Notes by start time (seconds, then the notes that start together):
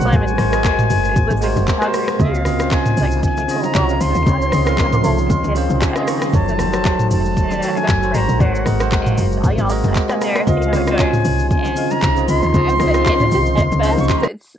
Already playing: C3 G#3 A#3 F#4 A#4 C5 F#5
0.01 A#1, shaker
0.13 G#1 G#5, kick, low conga, shaker
0.28 shaker
0.38 G#1 G#3 F#4 A#4 C5, cross-stick, open hi-hat, low bongo, low conga, shaker
0.52 G#3 F#4 A#4 D#5, cross-stick, shaker
0.64 kick, clap, high bongo, shaker
0.79 mid tom, shaker
0.90 F#1, open hi-hat, shaker
1.04 shaker
1.16 G#1, kick, low conga, shaker
1.30 G#1, low bongo, shaker
1.41 G#3 F#4 A#4 C5, open hi-hat, shaker
1.56 F#1, low bongo, shaker
1.67 kick, clap, high bongo, shaker
1.81 G#3 F#4 A#4 C5, cross-stick, shaker
1.94 cross-stick, open hi-hat, shaker
2.08 cross-stick, shaker
2.19 C#2 C#3 D#3 F3 C4 D#4 F4 C5 D#5 F5, kick, low conga, shaker
2.35 shaker
2.45 C#3 C4 F4 D#5, cross-stick, open hi-hat, low conga, shaker
2.59 C4 C#4 F4 C5, cross-stick, shaker
2.71 G#5, kick, clap, high bongo, shaker
2.86 mid tom, shaker
2.97 C2, open hi-hat, shaker
3.11 shaker
3.23 G#5, kick, low conga, shaker
3.37 low bongo, shaker
3.48 C#3 C4 F4 D#5, open hi-hat, shaker
3.63 A#5, low bongo, shaker
3.74 C2, kick, clap, high bongo, shaker
3.88 C#3 C4 F4 F5, shaker
4.01 C#2 C6, open hi-hat, shaker
4.15 D#2, shaker
4.26 C#2 C#3 C4 F4 C#5, kick, low conga, shaker
4.42 shaker
4.51 C#2 C#3 C4 F4 D#5, cross-stick, open hi-hat, low conga, shaker
4.66 C#3 C4 F4 F5, cross-stick, shaker
4.78 kick, clap, high bongo, shaker
4.93 mid tom, shaker
5.04 C2 C#5, open hi-hat, shaker
5.18 shaker
5.30 C#2 F5, kick, low conga, shaker
5.44 C#2, low bongo, shaker
5.55 C#3 C4 F4 C5, open hi-hat, shaker
5.70 C2, low bongo, shaker
5.81 G#5, kick, clap, high bongo, shaker
5.95 C#3 C4 F4 D#5, cross-stick, shaker
6.08 C#6, cross-stick, open hi-hat, shaker
6.22 cross-stick, shaker
6.33 F#1 F#3 A3 F#4 A4 C#5 A5, kick, low conga, shaker
6.48 shaker
6.58 F#3 F#4 A4 C5, cross-stick, open hi-hat, low conga, shaker
6.72 F#3 F#4 A4 C5, cross-stick, shaker
6.85 kick, clap, high bongo, shaker
6.99 mid tom, shaker
7.11 F1 A5, open hi-hat, shaker
7.25 shaker
7.37 kick, low conga, shaker
7.51 low bongo, shaker
7.62 F#3 F#4 A4 C#5, open hi-hat, shaker
7.77 G#5, low bongo, shaker
7.88 F#1, kick, clap, high bongo, shaker
8.02 F#3 F#4 A4 C5, shaker
8.14 G#1 C3 G#3 A#3 F#4 A#4 C5 A#5, open hi-hat, shaker
8.29 A#1, shaker
8.40 G#1 F#5, kick, low conga, shaker
8.55 shaker
8.65 G#1 G#3 F#4 A#4 D#5, cross-stick, open hi-hat, low conga, shaker
8.79 G#3 F#4 A#4 C5, cross-stick, low bongo, shaker
8.92 kick, clap, high bongo, shaker
9.06 mid tom, shaker
9.18 F#1, open hi-hat, shaker
9.32 shaker
9.44 G#1, kick, low conga, shaker
9.58 G#1, high bongo, low bongo, shaker
9.69 G#3 F#4 A#4 D#5, open hi-hat, shaker
9.84 F#1, low bongo, shaker
9.95 C5 F#5, kick, clap, high bongo, shaker
10.09 D#5 G#5, cross-stick, shaker
10.21 F5 A#5, cross-stick, open hi-hat, shaker
10.36 F#5 C6, cross-stick, shaker
10.46 C#2 C#3 D#3 F3 C4 D#4 F4 C5 D#5 F5, kick, low conga, shaker
10.62 shaker
10.72 C#3 C4 F4 C#5, cross-stick, open hi-hat, low conga, shaker
10.86 C4 C#4 D#4 F4 C5 D#5, cross-stick, shaker
10.94 F4
10.99 G#5, kick, clap, high bongo, shaker
11.13 mid tom, shaker
11.25 C2, open hi-hat, shaker
11.39 shaker
11.51 G#5, kick, low conga, shaker
11.65 low bongo, shaker
11.76 C#3 C4 F4 C5 D#5 F5, open hi-hat, shaker
11.91 A#5, low bongo, shaker
12.02 C2, kick, clap, high bongo, shaker
12.16 C#3 C4 F4 D#5, shaker
12.28 C#2 F4 C5 D#5 C6, open hi-hat, shaker
12.42 D#2, shaker
12.53 C#2 C#3 A#3 C4 F4 C5 D#5, kick, low conga, shaker
12.69 shaker
12.79 C#2 C#3 C4 F4 D#5, cross-stick, open hi-hat, low conga, shaker
12.93 C#3 C4 F4 C5 D#5, cross-stick, shaker
13.06 kick, clap, high bongo, shaker
13.20 mid tom, shaker
13.32 C2, open hi-hat, shaker
13.46 shaker
13.58 C#2, kick, low conga, shaker
13.72 C#2, low bongo, shaker
13.82 C#3 C4 F4 C5 D#5, open hi-hat, shaker
13.98 C2 C#6, low bongo, shaker
14.09 C6, kick, clap, high bongo, shaker
14.18 A#5
14.23 C#3 C4 F4, cross-stick, shaker